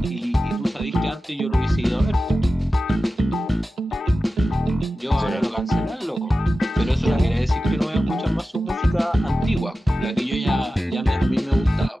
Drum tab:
HH |xxxx-xxxx-xx-xox|xxxx-xxxx-xx-xxx|xxxx--xxxxxx-xxx|xxxx-xxxxxxx-xxx|
SD |-o-oo--o----oo--|-o-oo-oo----oo--|-o-oo--o----oo-o|-o-oo-oo----oo--|
BD |--o-------oo-oo-|o-o--------o-o--|--o-------oo-oo-|o-o--------o-o--|

HH |x-xx--xxxxxx-xox|
SD |-o-oo--o----oo--|
BD |--o-------oo-oo-|